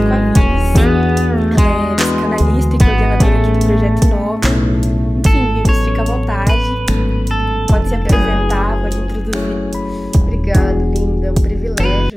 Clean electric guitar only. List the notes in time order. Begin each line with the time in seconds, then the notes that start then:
Already playing: G#3
0.37 C#4
0.77 B3
1.37 A3
1.58 G#3
2.81 B3
3.23 A3
5.26 A4
5.69 C#5
6.49 B4
7.31 A4
8.13 G#4
11.80 B4